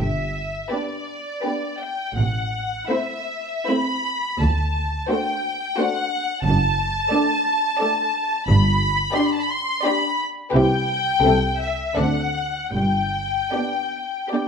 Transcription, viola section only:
0.73 1.26 B3 soft
0.73 1.26 D4 soft
1.45 1.99 B3 soft
1.45 1.98 D4 soft
2.90 3.49 A3 soft
2.90 3.49 C4 soft
3.68 4.23 A3 soft
3.68 4.23 C4 soft
5.11 5.62 A3 soft
5.11 5.61 D4 soft
5.79 6.29 A3 soft
5.79 6.28 D4 soft
7.12 7.64 A3 soft
7.12 7.64 D4 soft
7.80 8.32 A3 soft
7.80 8.32 D4 soft
9.16 9.67 D4 soft
9.85 10.37 D4 soft
10.54 11.07 C4 soft
10.54 11.07 E4 soft
11.24 11.78 C4 soft
11.24 11.78 E4 soft
11.97 12.55 C4 soft
11.97 12.55 D4 soft
13.54 14.13 B3 soft
13.54 14.13 D4 soft
14.32 14.47 B3 soft
14.32 14.47 D4 soft

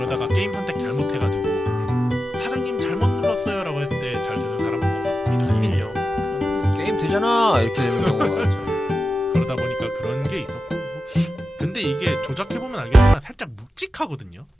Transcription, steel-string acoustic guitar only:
0.00 0.26 B3 soft
0.00 0.28 D4 soft
0.00 0.53 G4 soft
0.00 0.28 A4 soft
0.29 0.70 G2 medium
0.29 1.44 B4 soft
0.54 1.21 G4 soft
0.75 1.16 B3 soft
0.99 2.08 D4 soft
1.21 1.61 G2 soft
1.21 2.33 G4 soft
1.44 2.08 A4 soft
1.66 1.88 A2 soft
1.88 2.11 B2 soft
2.10 2.51 C3 medium
2.10 3.23 B4 soft
2.34 3.01 G4 soft
2.55 2.96 C4 soft
2.79 3.89 E4 soft
3.01 3.41 G2 medium
3.01 3.46 G4 soft
3.23 3.88 D5 soft
3.45 3.86 C4 soft
3.45 4.14 G4 soft
3.91 4.32 C3 medium
3.91 5.04 B4 medium
4.14 4.82 G4 soft
4.36 4.77 C4 soft
4.59 5.69 E4 soft
4.81 5.22 G2 soft
4.81 5.95 G4 soft
5.05 5.70 D5 soft
5.26 5.48 B2 soft
5.49 5.71 A2 soft
5.72 6.13 G2 medium
5.72 6.85 B4 soft
5.95 6.63 G4 soft
6.17 6.58 B3 soft
6.41 7.51 D4 soft
6.63 7.04 G2 soft
6.63 7.09 G4 soft
6.86 7.51 A4 soft
7.09 7.49 B3 soft
7.09 7.77 G4 soft
7.53 7.94 G2 medium
7.53 8.67 B4 soft
7.77 8.44 G4 soft
7.99 8.39 B3 soft
8.22 9.32 D4 soft
8.44 8.84 G2 medium
8.44 8.89 G4 soft
8.67 9.32 A4 soft
8.89 9.30 B3 medium
8.89 9.37 G4 soft
9.34 9.75 F3 medium
9.34 9.57 C5 soft
9.58 10.25 C5 medium
9.80 10.20 F4 soft
10.03 11.13 A4 soft
10.24 10.65 C3 medium
10.24 10.47 C5 medium
10.48 10.70 C5 soft
10.70 11.11 F4 soft
10.70 11.13 C5 medium
11.15 11.56 F3 medium
11.15 11.37 C5 medium
11.38 12.05 C5 medium
11.60 12.01 F4 soft
11.84 12.93 A4 soft
12.06 12.46 C3 medium
12.06 12.28 C5 medium
12.29 12.49 C5 soft
12.50 12.91 F4 soft
12.50 12.93 C5 medium

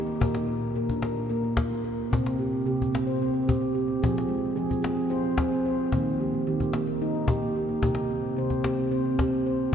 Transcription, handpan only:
0.07 0.20 A#3 medium
0.20 0.63 A#2 medium
0.20 0.47 A#4 medium
0.48 0.75 A#3 medium
0.75 1.17 A#2 medium
0.75 0.89 A#4 medium
0.90 1.03 D4 medium
1.04 1.16 A#4 medium
1.17 1.29 A#3 medium
1.29 1.43 A#3 medium
1.29 1.43 A#4 medium
1.44 1.57 A#3 medium
1.58 1.71 F4 medium
1.71 1.84 A#3 medium
1.84 2.11 A#4 medium
2.11 2.54 C3 medium
2.11 2.38 C4 medium
2.39 2.52 G4 medium
2.52 2.66 C4 medium
2.66 3.08 C3 medium
2.66 2.93 G4 medium
2.93 3.06 C4 medium
3.07 3.34 C5 medium
3.22 3.32 C4 medium
3.34 3.47 C4 medium
3.48 3.61 G4 medium
3.61 3.75 C4 medium
3.75 3.88 G4 medium
3.88 4.02 C4 medium
4.02 4.45 F3 medium
4.02 4.29 G#4 medium
4.29 4.56 G#3 medium
4.56 4.99 F3 medium
4.56 4.70 G#4 medium
4.69 4.83 C4 medium
4.82 4.97 G#4 medium
4.97 5.11 C4 medium
5.10 5.74 F4 medium
5.10 5.24 C5 medium
5.24 5.38 C4 medium
5.37 5.51 G#4 medium
5.52 5.65 C4 medium
5.66 5.93 C5 medium
5.92 6.35 D#3 medium
5.92 6.20 A#3 medium
6.20 6.34 G4 medium
6.34 6.47 A#3 medium
6.47 6.89 D#3 medium
6.47 6.74 G4 medium
6.73 6.87 A#3 medium
6.87 7.15 A#4 medium
7.02 7.65 D#4 medium
7.15 7.29 A#3 medium
7.28 7.42 G4 medium
7.42 7.56 A#3 medium
7.56 7.69 G4 medium
7.69 7.83 A#3 medium
7.83 8.25 C3 medium
7.83 8.10 G4 medium
8.11 8.38 C4 medium
8.37 8.79 C3 medium
8.37 8.51 C5 medium
8.51 8.65 C4 medium
8.65 8.78 G4 medium
8.79 8.91 C4 medium
8.91 9.04 C4 medium
8.91 9.05 C5 medium
9.06 9.19 C4 medium
9.20 9.33 G4 medium
9.33 9.47 C4 medium
9.46 9.74 C5 medium

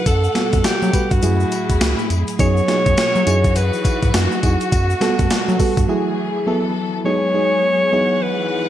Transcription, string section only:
0.00 1.19 F#5 medium
0.06 1.22 B2 medium
0.06 1.21 A3 medium
1.22 2.38 A2 medium
1.22 2.38 E4 medium
1.22 4.69 G#4 medium
2.39 3.26 B2 medium
2.39 5.85 F#4 medium
3.27 4.71 E3 medium
4.72 5.88 B2 medium
4.72 5.88 A3 medium
5.89 7.04 E3 medium
5.89 6.46 A3 medium
5.89 6.46 G#4 medium
6.47 7.04 B3 medium
6.47 7.05 A4 medium
7.05 7.92 F#3 medium
7.05 7.92 B3 medium
7.05 7.92 G#4 medium
7.92 8.69 E3 medium
7.92 8.69 G#3 medium
7.92 8.69 F#5 medium

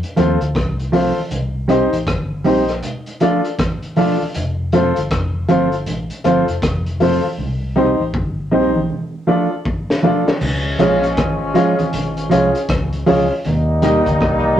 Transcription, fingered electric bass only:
0.18 0.38 D#2 medium
0.41 0.54 D2 medium
1.32 1.86 C2 medium
1.93 2.06 A1 medium
2.07 2.41 G1 medium
2.46 2.79 A#1 medium
4.36 4.90 F1 medium
4.97 5.10 G1 medium
5.11 5.45 F1 medium
5.50 5.83 G1 medium
5.87 6.08 A1 loud
6.25 6.46 G1 loud
6.49 6.61 F1 medium
6.63 7.17 F1 medium
7.39 7.93 C2 medium
8.00 8.13 A1 medium
8.14 8.48 G1 medium
8.52 8.86 A#1 medium
10.42 10.76 C#2 medium
10.80 11.14 A#1 medium
11.18 11.51 G#1 medium
11.94 12.28 G#1 medium
12.32 12.53 C2 loud
12.69 13.03 C#2 loud
13.08 13.29 C#2 loud
13.46 14.00 D#2 loud
14.07 14.19 D2 loud
14.21 14.55 C2 medium

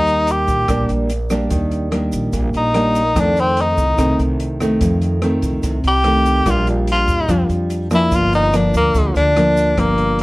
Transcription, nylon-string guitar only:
0.00 0.67 D#3 medium
0.00 0.66 G3 medium
0.00 0.66 A#3 medium
0.69 1.49 A#2 medium
0.69 1.10 G3 medium
0.69 1.10 A#3 medium
0.69 1.10 D4 medium
1.30 1.89 G3 medium
1.30 1.89 A#3 medium
1.30 1.89 D4 medium
1.51 2.31 D#3 medium
1.91 2.71 G3 soft
1.91 2.71 A#3 medium
1.91 2.72 D4 medium
2.33 3.14 A#2 medium
2.75 3.01 G3 medium
2.75 3.01 A#3 soft
2.75 3.02 D4 medium
3.15 3.96 F2 medium
3.15 3.95 D#3 medium
3.15 3.95 A3 medium
3.15 3.96 C4 medium
3.98 4.79 C3 medium
3.98 4.57 D#3 medium
3.98 4.57 A3 soft
3.98 4.57 C4 medium
4.61 5.19 D#3 medium
4.61 5.20 A3 medium
4.61 5.20 C4 medium
4.81 5.62 F2 medium
5.22 5.78 D#3 medium
5.22 5.78 A3 medium
5.22 5.78 C4 medium
5.64 6.44 C3 medium
6.04 6.43 D#3 medium
6.04 6.43 A3 medium
6.04 6.43 C4 medium
6.46 7.27 A#2 medium
6.46 7.26 G3 medium
6.46 7.26 D4 medium
6.46 7.26 F4 medium
7.29 7.90 F3 medium
7.29 7.88 G3 medium
7.29 7.88 D4 medium
7.29 7.88 F4 medium
7.91 8.50 F3 medium
7.91 8.50 A#3 medium
7.91 8.50 D4 medium
8.13 8.93 G2 medium
8.53 9.33 F3 medium
8.53 9.33 A#3 medium
8.53 9.33 D4 medium
8.95 9.76 D3 medium
9.36 9.74 F3 medium
9.36 9.74 A#3 medium
9.36 9.75 D4 medium
9.78 10.23 G2 medium
9.78 10.23 F3 medium
9.78 10.23 A#3 medium
9.78 10.23 D4 medium

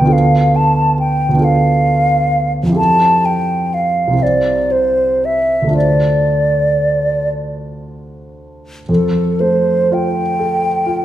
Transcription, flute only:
0.00 0.14 G5 medium
0.13 0.57 F5 medium
0.56 0.99 A5 soft
0.99 1.46 G5 soft
1.44 2.53 F5 medium
2.77 3.27 A5 medium
3.25 3.76 G5 soft
3.74 4.24 F5 soft
4.23 4.73 D5 soft
4.72 5.27 C5 soft
5.25 5.76 E5 soft
5.77 7.29 D5 soft
8.89 9.42 A4 soft
9.40 9.95 C5 soft
9.94 11.05 G5 soft

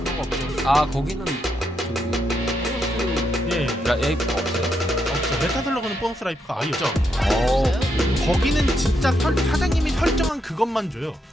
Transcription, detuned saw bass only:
0.00 0.74 F1 medium
0.75 1.25 F1 loud
1.44 1.60 A#1 loud
1.61 2.12 F2 loud
2.13 2.63 A#1 loud
2.65 3.50 A#1 loud
3.51 3.67 A#1 loud
3.85 4.19 C#2 medium
4.20 4.36 A#1 loud
4.37 4.88 F2 loud
4.89 5.39 A#1 loud
5.41 5.58 A#1 loud
6.96 7.29 F1 loud
7.30 7.63 F1 loud
8.17 8.50 F1 medium
9.72 10.05 F1 loud
10.06 10.29 F1 loud

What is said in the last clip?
그런 거 없죠. 아 거기는 저기 뭐 보너스 예, 라- life가 없어요? 없어요. 메탈슬러그는 보너스 life가 아예 없죠. 없죠. 어 그래요? 거기는 진짜 설- 사장님이 설정한 그것만 줘요.